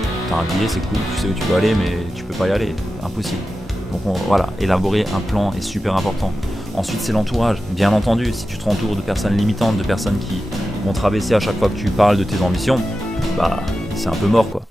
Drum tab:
HH |o---o---o---o---|o-o-o-o-o-o-o-o-|o-o-o-o-o-o-o-o-|o-o-o-o-o-o-o-o-|
SD |----o-------o-o-|----o-------o---|----o-----o-o---|----o-------o---|
BD |o-----ooo-o----o|o-----o-o-------|o-----o-o-----o-|------o-o-------|

HH |o-o-o-o-o-o-o-o-|o-o-o-o-o-o-o-o-|o-o-o-o-o-o-o-o-|o-o-o-o-o-o-o-o-|
SD |----o-------o---|----o-----o-o---|----o-------o---|----o-------o---|
BD |o-----o-o-------|o-----o-o-------|o-----o-o-----o-|------o-o-------|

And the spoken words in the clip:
Tu as un billet, c'est cool, tu sais où tu vas aller, mais tu peux pas y aller. Impossible. Donc voilà, élaborer un plan est super important. Ensuite, c'est l'entourage. Bien entendu, si tu te entoures de personnes limitantes, de personnes qui vont te rabaisser à chaque fois que tu parles de tes ambitions, bah c'est un peu mort quoi.